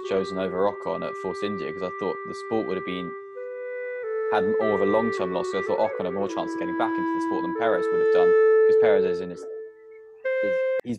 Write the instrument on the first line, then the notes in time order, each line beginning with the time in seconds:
clarinet
0.03 G4
3.36 B4
4.03 A4
4.61 G4
5.18 F#4
5.52 G4
5.66 A4
5.77 B4
5.84 C#5
5.93 B4
6.00 A4
6.09 G4
6.18 F#4
6.29 E4
7.55 A4
10.25 C5